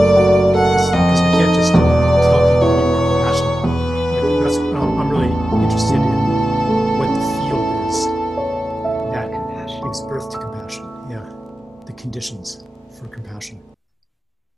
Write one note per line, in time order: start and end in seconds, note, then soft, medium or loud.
0.00 0.89 F#1 medium
0.00 0.89 F#2 medium
0.00 0.39 A3 soft
0.00 0.55 D5 medium
0.16 0.78 F#4 soft
0.55 0.94 A4 soft
0.55 0.95 F#5 medium
0.93 1.72 F2 medium
0.93 1.76 D#5 medium
1.33 1.70 D#4 soft
1.33 1.70 A4 soft
1.73 3.60 E1 medium
1.73 3.60 E2 medium
1.73 2.63 D5 medium
2.17 2.91 B3 soft
2.61 3.42 E4 soft
2.61 3.66 C#5 medium
3.11 3.64 B4 soft
3.64 4.78 E2 soft
3.64 4.77 B4 medium
4.22 4.77 D4 soft
4.22 4.78 G#4 soft
4.78 9.28 A1 soft
4.78 9.25 A4 medium
5.16 9.63 E2 soft
5.52 9.99 A2 soft
5.89 10.36 C#3 soft
6.27 10.74 E3 soft
6.67 11.14 A3 soft
7.08 11.55 C#4 soft
7.50 11.97 E4 soft
7.94 12.41 A4 soft
8.37 12.84 C#5 soft
8.84 13.01 E5 soft
9.33 13.02 A5 soft
9.83 13.02 C#6 soft
10.34 13.02 E6 soft